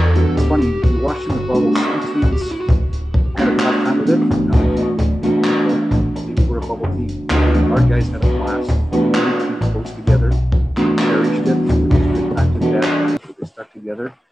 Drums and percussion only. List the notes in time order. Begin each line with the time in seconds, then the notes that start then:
0.15 closed hi-hat
0.37 closed hi-hat
0.62 closed hi-hat
0.83 kick, closed hi-hat
1.08 closed hi-hat
1.29 closed hi-hat
1.54 closed hi-hat
1.75 clap, closed hi-hat
2.01 closed hi-hat
2.22 kick, closed hi-hat
2.47 closed hi-hat
2.69 kick, closed hi-hat
2.92 closed hi-hat
3.14 kick
3.39 clap, closed hi-hat
3.60 clap, closed hi-hat
3.85 closed hi-hat
4.07 closed hi-hat
4.31 closed hi-hat
4.53 kick, closed hi-hat
4.77 closed hi-hat
4.99 closed hi-hat
5.23 closed hi-hat
5.44 clap, closed hi-hat
5.69 closed hi-hat
5.91 kick, closed hi-hat
6.16 closed hi-hat
6.36 kick, closed hi-hat
6.62 closed hi-hat
7.08 closed hi-hat
7.30 clap, closed hi-hat
7.54 closed hi-hat
7.76 closed hi-hat
8.00 closed hi-hat
8.22 kick, closed hi-hat
8.47 closed hi-hat
8.68 closed hi-hat
8.92 closed hi-hat
9.14 clap, closed hi-hat
9.39 closed hi-hat
9.62 closed hi-hat
9.85 closed hi-hat
10.07 kick, closed hi-hat
10.31 closed hi-hat
10.52 kick
10.77 clap, closed hi-hat
10.99 clap, closed hi-hat
11.24 closed hi-hat
11.45 closed hi-hat
11.69 closed hi-hat
11.91 kick, closed hi-hat
12.15 closed hi-hat
12.37 closed hi-hat
12.61 closed hi-hat
12.83 clap, closed hi-hat
13.08 closed hi-hat